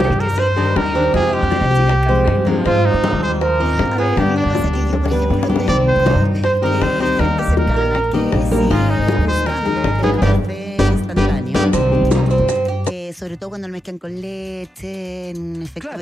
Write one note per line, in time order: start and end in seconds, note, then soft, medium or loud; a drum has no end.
0.00 0.37 C3 medium
0.00 0.37 D#3 medium
0.00 0.38 G3 medium
0.00 0.37 D4 medium
0.00 0.21 G4 medium
0.00 0.38 G4 medium
0.00 high bongo soft
0.00 high conga medium
0.10 0.73 G2 medium
0.19 0.40 A#4 medium
0.19 high conga soft
0.38 0.57 C5 medium
0.38 0.78 C5 medium
0.38 muted steel-string acoustic guitar stroke medium
0.38 high bongo medium
0.38 high conga soft
0.56 0.74 D#3 medium
0.56 0.75 G3 medium
0.56 0.75 D4 medium
0.56 0.94 D#4 medium
0.56 0.75 G4 medium
0.56 high conga soft
0.75 1.12 D#2 medium
0.75 0.94 D#3 soft
0.75 0.94 G3 soft
0.75 0.94 D4 soft
0.75 0.93 G4 soft
0.75 1.14 A#4 medium
0.75 high bongo medium
0.75 low bongo medium
0.75 high conga soft
0.95 1.14 D#3 soft
0.95 1.14 G3 soft
0.95 1.32 C4 medium
0.95 1.13 D4 medium
0.95 1.13 G4 medium
1.13 1.41 F2 medium
1.13 1.88 C3 medium
1.13 1.90 F3 medium
1.13 1.90 G#3 medium
1.13 1.90 C4 medium
1.13 1.89 G4 medium
1.13 1.35 G#4 medium
1.13 high bongo medium
1.13 high conga soft
1.33 1.70 F4 medium
1.33 2.47 G4 medium
1.33 high conga soft
1.42 1.60 F2 medium
1.52 high bongo medium
1.52 high conga soft
1.61 2.24 C2 medium
1.71 2.07 G4 medium
1.71 high bongo soft
1.71 high conga soft
1.89 muted steel-string acoustic guitar stroke medium
1.89 high bongo medium
1.89 high conga soft
2.09 2.26 F3 soft
2.09 2.27 G#3 medium
2.09 2.27 C4 medium
2.09 2.27 G4 medium
2.09 2.45 C5 medium
2.09 high bongo soft
2.09 high conga soft
2.27 2.63 G2 medium
2.27 2.46 F3 soft
2.27 2.46 G#3 soft
2.27 2.46 C4 soft
2.27 2.45 G4 soft
2.27 high bongo medium
2.27 low bongo medium
2.27 high conga soft
2.46 2.66 F3 medium
2.46 2.64 G#3 medium
2.46 2.65 C4 medium
2.46 2.65 F4 medium
2.46 2.65 G4 medium
2.46 high bongo soft
2.46 high conga medium
2.65 2.92 G#2 medium
2.65 3.40 G#3 medium
2.65 3.02 C4 medium
2.65 3.40 C4 medium
2.65 2.87 F4 medium
2.65 3.41 F4 medium
2.65 high bongo medium
2.65 high conga soft
2.85 3.23 D#4 medium
2.85 high conga soft
2.94 3.12 G#2 medium
3.04 3.40 D#4 medium
3.04 high bongo medium
3.04 high conga medium
3.13 3.76 D#2 medium
3.23 3.31 C5 medium
3.23 high conga soft
3.41 3.94 A#4 medium
3.41 3.59 C5 medium
3.41 muted steel-string acoustic guitar stroke medium
3.41 high bongo medium
3.41 high conga soft
3.60 3.79 C4 medium
3.60 3.97 D#4 medium
3.60 3.78 F4 medium
3.60 high conga soft
3.79 4.15 G#2 medium
3.79 3.97 G#3 soft
3.79 3.98 C4 soft
3.79 3.96 F4 soft
3.79 high bongo medium
3.79 low bongo medium
3.79 high conga soft
3.98 4.35 B3 medium
3.98 4.17 C4 medium
3.98 4.16 F4 medium
3.98 4.19 G#4 medium
4.16 4.44 G2 medium
4.16 4.91 D3 medium
4.16 4.93 G3 medium
4.16 4.92 B3 medium
4.16 4.92 D4 medium
4.16 4.36 G4 medium
4.16 4.93 G4 medium
4.16 high bongo medium
4.16 high conga soft
4.36 4.72 D4 medium
4.36 5.19 D4 medium
4.36 high conga soft
4.45 4.63 G2 medium
4.55 high bongo medium
4.55 high conga medium
4.64 5.27 D2 medium
4.73 5.10 G4 medium
4.73 high conga soft
4.92 muted steel-string acoustic guitar stroke medium
4.92 low bongo medium
4.92 high conga soft
5.06 low bongo medium
5.11 5.29 G3 soft
5.11 5.29 B3 medium
5.11 5.30 D4 medium
5.11 5.29 G4 medium
5.11 5.48 B4 medium
5.11 high conga soft
5.30 5.66 G2 medium
5.30 5.48 G3 soft
5.30 5.49 B3 soft
5.30 5.48 D4 soft
5.30 5.48 G4 soft
5.30 low bongo medium
5.30 high conga soft
5.43 low bongo medium
5.49 5.68 G3 soft
5.49 5.68 B3 medium
5.49 5.68 D4 medium
5.49 5.67 G4 medium
5.49 5.68 G4 medium
5.49 high conga medium
5.56 low bongo medium
5.67 5.95 C2 medium
5.67 6.42 C3 medium
5.67 6.43 D#3 medium
5.67 6.44 G3 medium
5.67 6.05 C4 medium
5.67 6.43 C4 medium
5.67 6.44 G4 medium
5.67 5.77 D5 medium
5.67 high bongo medium
5.67 high conga soft
5.87 6.23 C5 medium
5.87 high conga soft
5.96 6.14 C2 medium
6.06 6.43 D#4 medium
6.06 high bongo medium
6.06 high conga medium
6.15 6.78 G2 medium
6.25 high conga soft
6.44 6.52 C5 medium
6.44 6.62 C5 medium
6.44 muted steel-string acoustic guitar stroke medium
6.44 high bongo medium
6.44 high conga soft
6.62 6.80 D#3 soft
6.62 6.81 G3 medium
6.62 6.81 C4 medium
6.62 6.99 D#4 medium
6.62 6.81 G4 medium
6.62 6.84 A#4 medium
6.62 high conga soft
6.81 7.18 D2 medium
6.81 6.99 D#3 soft
6.81 7.00 G3 medium
6.81 6.99 C4 soft
6.81 6.99 G4 soft
6.81 7.01 C5 medium
6.81 high bongo medium
6.81 low bongo medium
6.81 high conga soft
7.00 7.17 D#3 soft
7.00 7.18 G3 soft
7.00 7.19 C4 medium
7.00 7.37 D#4 medium
7.00 7.18 G4 medium
7.00 7.22 C5 medium
7.18 7.46 D#2 medium
7.18 7.94 D#3 medium
7.18 7.94 G3 medium
7.18 7.95 A#3 medium
7.18 7.95 D#4 medium
7.18 7.95 G4 medium
7.18 7.40 A#4 medium
7.18 high bongo medium
7.18 high conga soft
7.39 7.75 G4 medium
7.39 7.57 G4 medium
7.39 high conga soft
7.48 7.66 D#2 medium
7.57 7.75 A#4 medium
7.57 high bongo medium
7.57 high conga medium
7.67 8.30 A#1 medium
7.76 8.13 A#4 medium
7.76 8.12 A#4 medium
7.76 high bongo soft
7.76 high conga soft
7.95 muted steel-string acoustic guitar stroke soft
7.95 high bongo medium
7.95 high conga soft
8.13 8.31 G3 medium
8.13 8.32 A#3 medium
8.13 8.32 D#4 medium
8.13 8.32 G4 medium
8.13 8.51 D#5 medium
8.13 high bongo soft
8.13 high conga soft
8.32 8.69 A#1 medium
8.32 8.51 G3 soft
8.32 8.51 A#3 soft
8.32 8.51 D#4 soft
8.32 8.50 G4 medium
8.32 high bongo medium
8.32 low bongo medium
8.32 high conga soft
8.51 8.69 G3 medium
8.51 8.70 A#3 medium
8.51 8.70 D#4 medium
8.51 8.70 G4 medium
8.51 8.70 A#4 medium
8.51 high bongo soft
8.51 high conga medium
8.70 8.98 G#1 medium
8.70 9.45 D#3 medium
8.70 9.45 G#3 medium
8.70 9.07 D#4 medium
8.70 9.46 D#4 medium
8.70 8.91 F4 medium
8.70 9.46 G#4 medium
8.70 high bongo medium
8.70 high conga soft
8.90 9.27 D#4 medium
8.90 high conga soft
8.99 9.17 G#1 medium
9.08 9.45 G#4 medium
9.08 high bongo medium
9.08 high conga medium
9.18 9.81 D#2 medium
9.27 9.48 C5 medium
9.27 high conga soft
9.46 10.03 A#4 medium
9.46 9.65 D#5 medium
9.46 muted steel-string acoustic guitar stroke medium
9.46 high bongo medium
9.46 high conga soft
9.65 9.83 G#3 soft
9.65 9.84 D#4 medium
9.65 9.83 G#4 medium
9.65 10.02 G#4 medium
9.65 high conga soft
9.84 10.20 G#1 medium
9.84 10.02 D#3 soft
9.84 10.03 G#3 soft
9.84 10.02 D#4 soft
9.84 10.01 G#4 medium
9.84 high bongo medium
9.84 low bongo medium
9.84 high conga soft
10.02 10.22 G#3 soft
10.02 10.21 B3 medium
10.02 10.22 D#4 medium
10.02 10.21 G#4 medium
10.02 10.10 G#4 medium
10.02 high conga medium
10.18 10.21 G#4 medium
10.22 10.36 G1 medium
10.22 10.34 G3 medium
10.22 10.34 B3 medium
10.22 10.34 D4 medium
10.22 10.31 G4 medium
10.22 10.34 G4 medium
10.22 10.34 B4 medium
10.22 low bongo medium
10.22 high conga medium
10.79 10.93 G1 medium
10.79 10.91 G3 medium
10.79 10.91 B3 medium
10.79 10.91 D4 medium
10.79 10.88 G4 medium
10.79 10.91 G4 medium
10.79 10.91 B4 medium
10.79 low bongo medium
10.79 high conga medium
11.16 11.31 G1 medium
11.16 11.29 G3 medium
11.16 11.29 B3 medium
11.16 11.29 D4 medium
11.16 11.26 G4 medium
11.16 11.29 G4 medium
11.16 11.29 B4 medium
11.16 low bongo medium
11.16 high conga medium
11.54 11.69 G1 medium
11.54 11.67 G3 medium
11.54 11.67 B3 medium
11.54 11.67 D4 medium
11.54 11.64 G4 medium
11.54 11.67 G4 medium
11.54 11.67 B4 medium
11.54 low bongo medium
11.54 high conga medium
11.73 12.00 C2 medium
11.73 11.91 C3 medium
11.73 11.92 D#3 medium
11.73 11.92 G3 medium
11.73 12.10 C4 medium
11.73 11.91 C4 medium
11.73 11.90 G4 medium
11.73 high bongo medium
11.73 high conga soft
11.73 maracas medium
11.92 12.09 D#3 medium
11.92 12.10 G3 medium
11.92 12.11 C4 medium
11.92 12.10 G4 medium
11.92 high conga soft
12.02 12.38 C2 medium
12.11 12.48 D#3 soft
12.11 12.48 G3 medium
12.11 12.48 C4 soft
12.11 12.30 D#4 medium
12.11 12.48 G4 medium
12.11 high bongo medium
12.11 high conga medium
12.11 maracas medium
12.30 12.67 C4 medium
12.30 high conga soft
12.30 maracas soft
12.39 12.92 G2 medium
12.48 muted steel-string acoustic guitar stroke medium
12.48 high bongo medium
12.48 high conga soft
12.48 maracas medium
12.68 12.87 G4 medium
12.68 high conga soft
12.86 12.92 D#3 soft
12.86 12.92 G3 soft
12.86 12.92 C4 medium
12.86 12.92 C4 soft
12.86 12.92 G4 medium
12.86 high bongo medium
12.86 low bongo medium
12.86 high conga soft
12.86 maracas medium